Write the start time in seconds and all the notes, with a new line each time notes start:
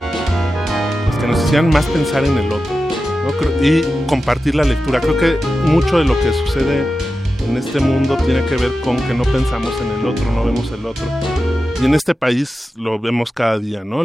Already playing: D#2 A#3 C#4 F#4 A#4 F5 F#5
0.13 snare, ride
0.25 F2 G#3 B3 D#4 F4 G#4 B4 F5, kick, ride
0.51 B2 D#3 G#3 F4 B4 D#5 G#5
0.65 G#2 F3 G#3 B3 D#4 F4 G#4 D#5, kick, hi-hat pedal, ride
0.92 ride
1.06 A#2 F3 G#3 B3 D4 F4 G#4 D5, mid tom
1.19 G#2, mid tom
1.31 F2 G#3 B3 D4 F4 A#4, mid tom
1.45 B2 D#4, snare, hi-hat pedal
1.72 F4, kick, crash
1.85 D#2 G#3 C#4 F4 F#4 A#4
2.11 snare
2.25 F2 G#4, kick, hi-hat pedal, ride
2.51 ride
2.65 C#2 F#4, kick, ride
2.90 muted upright bass stroke, snare, ride
2.94 G#4
3.04 F#2, hi-hat pedal
3.29 A#4, ride
3.43 D#2 C4 C#4 F4 G4 A#4, kick, ride
3.83 C#2 C4 C#4 F4 G4 A#4, kick, hi-hat pedal, ride
4.09 ride
4.23 C2, kick, ride
4.63 A#1 D#4, kick, hi-hat pedal, ride
4.88 F4, ride
5.02 G#1 G#3 C4 D#4 G4 A#4, kick, ride
5.42 C2 G#3 C4 D#4 G4 G#4 C5, kick, hi-hat pedal, ride
5.67 ride
5.81 D2 G4, kick, ride
6.07 G#4, kick, crash
6.21 D#2, hi-hat pedal
6.46 A#4, kick, ride
6.59 F2 G#3 C4 D#4 F4 G4, kick, ride
6.99 G2, kick, snare, hi-hat pedal, ride
7.25 kick, ride
7.39 A#2 A#3 C4 D4 F4 G#4, kick, ride
7.65 snare
7.78 F2 A#3 C4 D4 D#4 F4 G#4, kick, hi-hat pedal, ride
8.04 ride
8.08 F4
8.18 D#2 A#3 C4 D#4 F4 G4 A#4, kick, ride
8.32 snare
8.46 snare
8.58 D2 G4, kick, hi-hat pedal, ride
8.83 A#3 C4 C#4 E4 G4, ride
8.98 C2 F#4, kick, ride
9.24 G4, kick, crash
9.37 A#1, hi-hat pedal
9.63 G#4, snare, ride
9.77 F1, kick, ride
10.01 G#3 C4 D#4 F4 G4
10.16 G#1, kick, hi-hat pedal, ride
10.42 A#3 C#4 D4 F#4 A#4
10.56 A#1, kick, ride
10.96 C#2 E4, kick, hi-hat pedal, ride
11.21 F#4, snare, ride
11.34 D#2 A#3 C#4 F4 F#4 G#4 A#4, kick, ride
11.75 C#2 G#4, kick, hi-hat pedal, ride